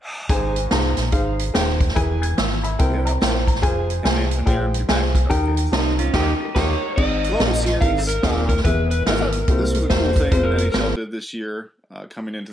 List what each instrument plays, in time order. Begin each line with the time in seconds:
0.29 fingered electric bass G#1, upright piano G#2 D#4 G#4 C5 G#5, kick, closed hi-hat
0.56 closed hi-hat
0.71 fingered electric bass C2, upright piano D#4 G#4 C5 A#5, snare, closed hi-hat
0.97 fingered electric bass A#1, snare, closed hi-hat
1.12 fingered electric bass G#1, upright piano D#4 G#4 C5 F5, kick, closed hi-hat
1.39 closed hi-hat
1.54 fingered electric bass D#1, upright piano D#4 G#4 C5 G5, snare, closed hi-hat
1.80 kick, closed hi-hat
1.88 snare
1.95 fingered electric bass E1, upright piano E3 E4 G#4 B4 G#5, kick, closed hi-hat
2.22 upright piano G#6, closed hi-hat
2.37 fingered electric bass G#1, upright piano E6, snare, closed hi-hat
2.63 upright piano E5 B5, closed hi-hat
2.78 fingered electric bass C2, upright piano C3 E4 A#4 C5 G5, kick, closed hi-hat
3.05 upright piano A#5, closed hi-hat
3.22 fingered electric bass A#1, upright piano E4 A#4 C5 G5, snare, closed hi-hat
3.47 upright piano A#5, kick, closed hi-hat
3.55 snare
3.62 fingered electric bass F1, upright piano F4 G#4 C5 G#5, kick, closed hi-hat
3.90 closed hi-hat
4.04 fingered electric bass C2, upright piano F4 G#4 C5 G#5, snare, closed hi-hat
4.31 closed hi-hat
4.45 fingered electric bass A#1, upright piano F4 G#4 C5 G5, kick, closed hi-hat
4.74 closed hi-hat
4.89 fingered electric bass C2, upright piano F4 G#4 C5 G#5, snare, closed hi-hat
5.15 kick, closed hi-hat
5.29 fingered electric bass D#2, upright piano D#3 D#4 G4 A#4 G5, kick, closed hi-hat
5.57 closed hi-hat
5.72 fingered electric bass C2, clean electric guitar C4 D#4, upright piano D#4 G4 A#4 A#5, snare, closed hi-hat
5.99 clean electric guitar C#4 F4, closed hi-hat
6.14 fingered electric bass D#2, upright piano D#4 G4 A#4 G5, clean electric guitar D#4 G4, kick, snare, crash
6.55 fingered electric bass D#2, upright piano D#4 G4 A#4, clean electric guitar D#4 G4, electric slide guitar C#5, kick, snare, crash
6.96 fingered electric bass G#1, upright piano G#2 C4 D#4 G#4 D#5, electric slide guitar D#5, kick, crash
7.24 closed hi-hat
7.39 fingered electric bass A#1, upright piano C4 D#4 G#4 A#4, snare, closed hi-hat
7.66 snare, closed hi-hat
7.80 fingered electric bass G#1, upright piano C4 D#4 G#4 A#4, electric slide guitar F5, kick, closed hi-hat
7.98 electric slide guitar A4
8.07 electric slide guitar A#4, closed hi-hat
8.23 fingered electric bass D#1, upright piano C4 D#4 G#4 F5, kick, snare, closed hi-hat
8.48 electric slide guitar A#4, kick, closed hi-hat
8.57 snare
8.64 fingered electric bass E1, upright piano E3 B3 E4 G#4 E5, electric slide guitar B4, kick, closed hi-hat
8.91 electric slide guitar B4, closed hi-hat
9.06 fingered electric bass G#1, upright piano B3 E4 G#4 E5, electric slide guitar A#4, snare, closed hi-hat
9.32 closed hi-hat
9.48 fingered electric bass C2, upright piano C3 A#3 E4 G4 C5, kick, closed hi-hat
9.74 closed hi-hat
9.90 fingered electric bass E1, upright piano A#3 E4 G4 A#4, electric slide guitar C5, kick, snare, closed hi-hat
10.16 kick, closed hi-hat
10.31 fingered electric bass F1, upright piano G#3 C4 F4 C5, electric slide guitar C5, kick, closed hi-hat
10.43 electric slide guitar A#4
10.58 closed hi-hat
10.72 fingered electric bass G#1, upright piano G#3 C4 F4 C5, electric slide guitar A#4, snare, closed hi-hat